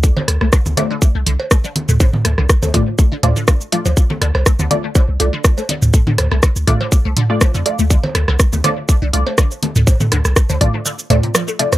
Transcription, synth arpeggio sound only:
X:1
M:4/4
L:1/16
Q:"Swing 16ths" 1/4=122
K:Dm
V:1 name="Synth arpeggio sound" clef=bass
A, D, z A, D, z A, D, z A, D, z A, D, z A, | D, z A, D, z A, D, z A, D, z D, D, z F, F, | z A, D, z A, D, z A, D, z A, D, z A, D, z | A, D, z A, D, z A, D, z A, D, z A, D, z A, |
D, z A, D, z A, D, z A, D, z A, D, z A, D, | z A, D, z A, D, z A, D, z A, C, F, A, C, z |]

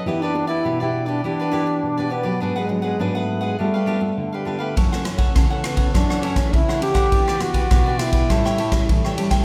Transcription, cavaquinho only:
X:1
M:4/4
L:1/16
Q:1/4=102
K:Edor
V:1 name="Cavaquinho"
[EGBd] [GBd] z [GBd] [EGBd] [GBd]2 [GBd] [EGBd] [GBd] [EGBd] z2 [GBd] [EGBd] [GBd] | [D^GBf] [GBf] z [GBf] [DGBf] [GBf]2 [GBf] [D=GB=f] [GBf] [DGBf] z2 [GBf] [DGBf] [GBf] | [EAcf] [Acf] z [Acf] [EAcf] [Acf]2 [Acf] [EAcf] [Acf] [EAcf] z2 [Acf] [EAcf] [Acf] | [EGBd] [GBd] z [GBd] [EGBd] [GBd]2 [GBd] [GAcg] [Acg] [GAcg] z2 [Acg] [GAcg] [Acg] |]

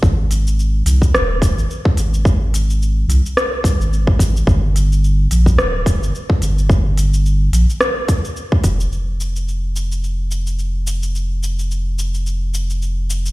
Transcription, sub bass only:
X:1
M:4/4
L:1/16
Q:"Swing 16ths" 1/4=108
K:Ablyd
V:1 name="Sub bass" clef=bass
A,,,6 C,,2 E,,,3 A,,, z2 A,,,2- | A,,,6 C,, z3 C,, A,,,4- A,,, | G,,,6 B,,,2 D,,,3 G,,, z2 G,,,2- | G,,,6 B,,, z6 z F,,,2 |
F,,,16- | F,,,16 |]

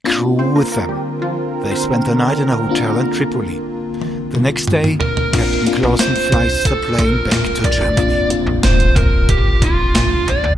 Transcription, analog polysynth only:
X:1
M:4/4
L:1/16
Q:1/4=91
K:Bb
V:1 name="Analog polysynth"
z2 [Cc] [B,B] [B,B] [G,G] z [F,F] z2 [Cc] z4 z | z16 | z16 | z16 |]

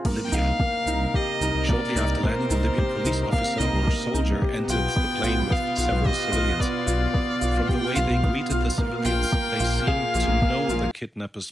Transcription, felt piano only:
X:1
M:4/4
L:1/8
Q:1/4=110
K:Gphr
V:1 name="Felt piano"
B, E B, E G E B, E | B, E G E B, E B, E | G F =B, F B, F G F | =B, F B, F G F B, F |
B, F B, F A F B, F |]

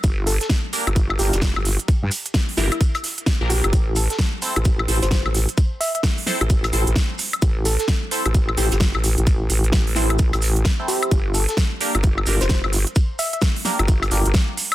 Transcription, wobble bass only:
X:1
M:4/4
L:1/16
Q:"Swing 16ths" 1/4=130
K:Aphr
V:1 name="Wobble bass" clef=bass
G,,,3 z4 G,,,3 G,,, F,,,2 G,,,2 z | z G,, z4 G,,, z6 B,,,2 G,,, | A,,,3 z4 A,,,3 A,,, G,,,2 A,,,2 z | z6 z A,,,3 A,,, A,,, z4 |
A,,,3 z4 A,,,3 A,,, G,,,2 A,,,2 A,,,- | A,,,2 A,,,2 A,,,4 B,,, A,,,3 z4 | G,,,3 z4 G,,,3 G,,, F,,,2 G,,,2 z | z6 z G,,,3 G,,, G,,, z4 |]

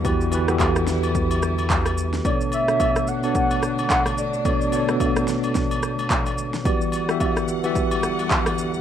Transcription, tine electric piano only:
X:1
M:4/4
L:1/16
Q:"Swing 16ths" 1/4=109
K:Bm
V:1 name="Tine electric piano"
[E,B,FGB]2 [E,B,FGB] [E,B,FGA]6 z6 z | [B,,B,DAc]2 z [B,,B,DAc]3 z [B,,B,DAc]6 z3 | [B,,B,DAc]2 [B,,B,DAc] [B,,B,DAd]6 z6 z | [E,B,FGd]2 z [E,B,FGe]3 z [E,B,FGe]6 z3 |]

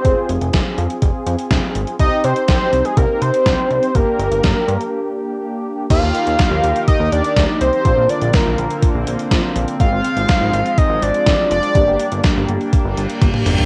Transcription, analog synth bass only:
X:1
M:4/4
L:1/16
Q:1/4=123
K:Eb
V:1 name="Analog synth bass" clef=bass
F,,, z F,,, F,,, F,,, z F,, z F,,, z F,, z F,,, z A,,, z | C,, z C, z C,, z C,, z C,, z C, z C,, z C,, z | G,,, z G,,, G,,, G,,, z G,, z8 z | E,, E,, z E,, z E,, E,, z2 E,, E,, z D,, z C,, z |
B,,, B,,, z B,,, z B,,, B,,, z2 B,,, B,,, z B,,, z B,,, z | A,,, A,,, z A,,, z A,,, A,,, z2 A,,, A,,, z G,,, z F,,, z | G,,, G,,, z G,,, z G,,, G,,, z2 G,,, G,,, z G,,, z G,,, z |]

